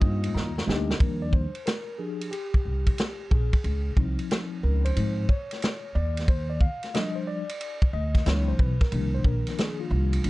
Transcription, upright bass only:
0, 0, Header, 1, 2, 480
1, 0, Start_track
1, 0, Key_signature, -3, "major"
1, 0, Tempo, 659341
1, 732, Time_signature, 4, 2, 24, 8
1, 7495, End_track
2, 0, Start_track
2, 0, Title_t, "Upright bass"
2, 0, Program_c, 0, 32
2, 11, Note_on_c, 0, 43, 77
2, 202, Note_off_c, 0, 43, 0
2, 251, Note_on_c, 0, 39, 86
2, 442, Note_off_c, 0, 39, 0
2, 491, Note_on_c, 0, 38, 88
2, 682, Note_off_c, 0, 38, 0
2, 730, Note_on_c, 0, 39, 97
2, 1047, Note_off_c, 0, 39, 0
2, 1932, Note_on_c, 0, 36, 74
2, 2123, Note_off_c, 0, 36, 0
2, 2412, Note_on_c, 0, 34, 88
2, 2537, Note_off_c, 0, 34, 0
2, 2651, Note_on_c, 0, 37, 93
2, 2842, Note_off_c, 0, 37, 0
2, 2888, Note_on_c, 0, 36, 90
2, 3015, Note_off_c, 0, 36, 0
2, 3372, Note_on_c, 0, 37, 88
2, 3563, Note_off_c, 0, 37, 0
2, 3614, Note_on_c, 0, 44, 85
2, 3804, Note_off_c, 0, 44, 0
2, 4333, Note_on_c, 0, 39, 96
2, 4839, Note_off_c, 0, 39, 0
2, 5775, Note_on_c, 0, 38, 83
2, 5965, Note_off_c, 0, 38, 0
2, 6015, Note_on_c, 0, 37, 108
2, 6204, Note_off_c, 0, 37, 0
2, 6255, Note_on_c, 0, 35, 89
2, 6379, Note_off_c, 0, 35, 0
2, 6493, Note_on_c, 0, 36, 108
2, 6683, Note_off_c, 0, 36, 0
2, 6731, Note_on_c, 0, 34, 89
2, 6857, Note_off_c, 0, 34, 0
2, 7211, Note_on_c, 0, 36, 99
2, 7402, Note_off_c, 0, 36, 0
2, 7454, Note_on_c, 0, 39, 97
2, 7495, Note_off_c, 0, 39, 0
2, 7495, End_track
0, 0, End_of_file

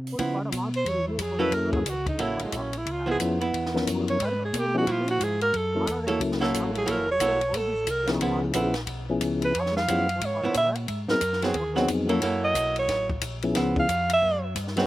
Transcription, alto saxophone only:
0, 0, Header, 1, 2, 480
1, 0, Start_track
1, 0, Tempo, 334262
1, 276, Time_signature, 4, 2, 24, 8
1, 21336, End_track
2, 0, Start_track
2, 0, Title_t, "Alto saxophone"
2, 0, Program_c, 0, 65
2, 1098, Note_on_c, 0, 72, 94
2, 1270, Note_on_c, 0, 73, 96
2, 1292, Note_off_c, 0, 72, 0
2, 1545, Note_off_c, 0, 73, 0
2, 1553, Note_on_c, 0, 64, 47
2, 1742, Note_on_c, 0, 68, 89
2, 1764, Note_off_c, 0, 64, 0
2, 2004, Note_on_c, 0, 71, 107
2, 2025, Note_off_c, 0, 68, 0
2, 2212, Note_on_c, 0, 70, 88
2, 2233, Note_off_c, 0, 71, 0
2, 2472, Note_off_c, 0, 70, 0
2, 2480, Note_on_c, 0, 68, 74
2, 2716, Note_on_c, 0, 66, 81
2, 2737, Note_off_c, 0, 68, 0
2, 2984, Note_off_c, 0, 66, 0
2, 2993, Note_on_c, 0, 63, 82
2, 3196, Note_on_c, 0, 64, 91
2, 3218, Note_off_c, 0, 63, 0
2, 3474, Note_off_c, 0, 64, 0
2, 3505, Note_on_c, 0, 56, 65
2, 3698, Note_on_c, 0, 61, 68
2, 3720, Note_off_c, 0, 56, 0
2, 3989, Note_on_c, 0, 64, 78
2, 4010, Note_off_c, 0, 61, 0
2, 4191, Note_on_c, 0, 65, 74
2, 4212, Note_off_c, 0, 64, 0
2, 4451, Note_off_c, 0, 65, 0
2, 4468, Note_on_c, 0, 68, 90
2, 4560, Note_off_c, 0, 68, 0
2, 5888, Note_on_c, 0, 73, 93
2, 6099, Note_on_c, 0, 71, 83
2, 6121, Note_off_c, 0, 73, 0
2, 6364, Note_off_c, 0, 71, 0
2, 6388, Note_on_c, 0, 68, 76
2, 6585, Note_on_c, 0, 67, 88
2, 6607, Note_off_c, 0, 68, 0
2, 6848, Note_off_c, 0, 67, 0
2, 6860, Note_on_c, 0, 66, 92
2, 7056, Note_on_c, 0, 65, 89
2, 7077, Note_off_c, 0, 66, 0
2, 7319, Note_off_c, 0, 65, 0
2, 7328, Note_on_c, 0, 66, 94
2, 7513, Note_on_c, 0, 68, 83
2, 7535, Note_off_c, 0, 66, 0
2, 7772, Note_off_c, 0, 68, 0
2, 7781, Note_on_c, 0, 70, 102
2, 7988, Note_on_c, 0, 69, 86
2, 8010, Note_off_c, 0, 70, 0
2, 8749, Note_off_c, 0, 69, 0
2, 9732, Note_on_c, 0, 68, 89
2, 9924, Note_on_c, 0, 70, 87
2, 9945, Note_off_c, 0, 68, 0
2, 10196, Note_off_c, 0, 70, 0
2, 10213, Note_on_c, 0, 73, 107
2, 10868, Note_on_c, 0, 69, 89
2, 10890, Note_off_c, 0, 73, 0
2, 11349, Note_on_c, 0, 70, 93
2, 11371, Note_off_c, 0, 69, 0
2, 11629, Note_off_c, 0, 70, 0
2, 13559, Note_on_c, 0, 71, 96
2, 13778, Note_on_c, 0, 73, 101
2, 13799, Note_off_c, 0, 71, 0
2, 14017, Note_off_c, 0, 73, 0
2, 14025, Note_on_c, 0, 77, 102
2, 14724, Note_on_c, 0, 73, 86
2, 14746, Note_off_c, 0, 77, 0
2, 15178, Note_off_c, 0, 73, 0
2, 15185, Note_on_c, 0, 76, 109
2, 15354, Note_off_c, 0, 76, 0
2, 15941, Note_on_c, 0, 70, 94
2, 16432, Note_on_c, 0, 68, 97
2, 16453, Note_off_c, 0, 70, 0
2, 16902, Note_off_c, 0, 68, 0
2, 17868, Note_on_c, 0, 75, 110
2, 18307, Note_off_c, 0, 75, 0
2, 18362, Note_on_c, 0, 73, 100
2, 18794, Note_off_c, 0, 73, 0
2, 19810, Note_on_c, 0, 77, 109
2, 20239, Note_off_c, 0, 77, 0
2, 20299, Note_on_c, 0, 76, 116
2, 20724, Note_off_c, 0, 76, 0
2, 21336, End_track
0, 0, End_of_file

